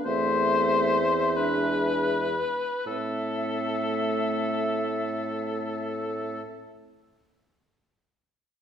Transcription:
X:1
M:6/8
L:1/8
Q:3/8=41
K:Am
V:1 name="Flute"
e4- e z | e6- | e6 |]
V:2 name="Oboe"
c3 B3 | A6- | A6 |]
V:3 name="Clarinet"
C3 D2 z | C6- | C6 |]
V:4 name="French horn"
A,2 z ^G,2 z | A,6- | A,6 |]
V:5 name="Bassoon" clef=bass
E,,4- E,, z | A,,6- | A,,6 |]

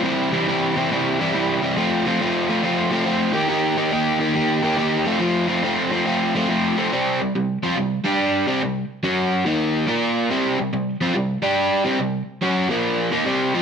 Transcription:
X:1
M:4/4
L:1/8
Q:"Swing" 1/4=141
K:F
V:1 name="Overdriven electric guitar"
[C,E,G,CE] [C,E,G,CE] [C,E,G,CE] [C,E,G,CE] [C,E,G,CE] [C,E,G,CE] [C,E,G,CE] [C,E,G,CE] | [F,A,CF] [F,A,CF] [F,A,CF] [F,A,CF] [F,A,CF] [F,A,CF] [F,A,CF] [_E,B,_EG] | [_E,B,_EG] [E,B,EG] [E,B,EG] [E,B,EG] [E,B,EG] [E,B,EG] [E,B,EG] [F,A,CF] | [F,A,CF] [F,A,CF] [F,A,CF] [F,A,CF] [F,A,CF] [F,A,CF] [F,A,CF] [F,A,CF] |
[C,G,C] [C,G,] [C,G,] [F,CF] [C,G,] [G,DG]2 [C,G,C] | [C,G,] z [^F,^C^F]2 [_E,B,_E]2 [B,=FB]2 | [C,G,C] [C,G,] [C,G,] [F,CF] [C,G,] [G,DG]2 [C,G,C] | [C,G,] z [^F,_D^F] [B,,=F,B,]2 [_E,B,_E] [C,G,C] [F,C=F] |]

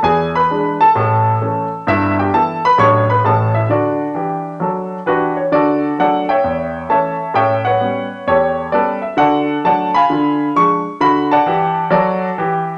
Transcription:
X:1
M:4/4
L:1/8
Q:"Swing" 1/4=131
K:A
V:1 name="Grand piano"
[Gg] [Bb]2 [Aa]4- [Aa] | [K:D] [Ee] [Gg] [Aa] [Bb] [cc'] [Bb] [Aa] [Ee] | [Dd]6 [DFB] c | [FAd]2 [Adf] [ceg]3 [cea]2 |
[ceg] [Bcf]3 [GAc]2 [ABd] e | [Adf]2 [dfa] [=f^gb]3 c'2 | b [dfa]3 [FAd]2 z2 |]
V:2 name="Grand piano" clef=bass
[E,,E,]2 [E,G,D]2 [A,,,A,,]2 [E,A,C]2 | [K:D] [G,,,G,,]2 [E,B,E]2 [A,,,A,,F,A,D]2 [A,,,A,,E,A,C]2 | [D,F]2 [E,G]2 [F,A]2 [E,G]2 | D,2 [F,A,D]2 E,,2 [E,A,C]2 |
[A,,C]2 [G,B,C]2 E,,2 [G,B,C]2 | [D,F]2 [F,A,D]2 [D,=F]2 [=F,_A,D]2 | [D,F]2 [E,G]2 F,2 [E,G]2 |]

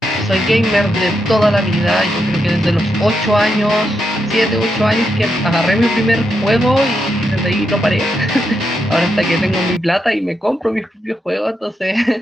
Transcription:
X:1
M:4/4
L:1/16
Q:1/4=98
K:C#m
V:1 name="Distorted electric guitar" clef=bass
[C,,G,,] [C,,G,,] [E,,B,,] [C,,G,,] [=G,,=D,] [C,,^G,,] [B,,F,] [C,,G,,] [C,,G,,] [C,,G,,] [C,,G,,] [C,,G,,] [C,,G,,C,]2 [C,,G,,] [C,,G,,] | [C,,G,,] [C,,G,,] [C,,G,,] [C,,G,,] [G,,D,] [C,,G,,] [=D,,A,,] [C,,G,,] [E,,B,,] [C,,G,,] [G,,^D,] [C,,G,,] [F,,C,] [C,,G,,] [A,,E,] [C,,G,,] | [C,,G,,] [C,,G,,] [E,,B,,] [C,,G,,] [=G,,=D,] [C,,^G,,] [B,,F,] [C,,G,,] [C,,G,,] [C,,G,,] [C,,G,,] [C,,G,,] [C,,G,,C,]2 [C,,G,,] [C,,G,,] | [C,,G,,] [C,,G,,] [C,,G,,] [C,,G,,] [G,,D,] [C,,G,,] [=D,,A,,] [C,,G,,] [E,,B,,] [C,,G,,] [G,,^D,] [C,,G,,] [F,,C,] [C,,G,,] [A,,E,] [C,,G,,] |]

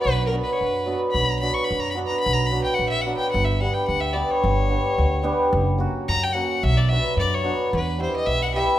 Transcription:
X:1
M:2/4
L:1/16
Q:"Swing 16ths" 1/4=109
K:Bm
V:1 name="Fiddle"
B2 ^A B/2 c/2 B3 z | b ^a b c' b a b a | b ^a b g f e f g | f e f g f e d c- |
c8- | c z3 ^a g f2 | e d e2 d c3 | [K:Em] B2 c ^d e f e2 |]
V:2 name="Hammered dulcimer"
z2 [F,B,DF]2 z2 [F,B,DF]2 | z2 [F,B,DF]2 z2 [F,B,DF]2 | z2 [F,B,DF]2 z2 [F,B,DF]2 | z2 [G,B,DG]2 z2 [G,B,DG]2 |
z2 [G,B,DG]2 z2 [G,B,DG]2 | z2 [F,^A,CF]2 z2 [F,A,CF]2 | z2 [F,B,DF]2 z2 [F,B,DF]2 | [K:Em] z2 [G,B,EG]2 z2 [G,B,EG]2 |]
V:3 name="Upright bass" clef=bass
B,,,4 F,,4 | B,,,4 F,,4 | B,,,4 ^A,,,4 | G,,,4 D,,4 |
G,,,4 D,,4 | F,,,4 F,,4 | B,,,4 F,,4 | [K:Em] E,,4 B,,,4 |]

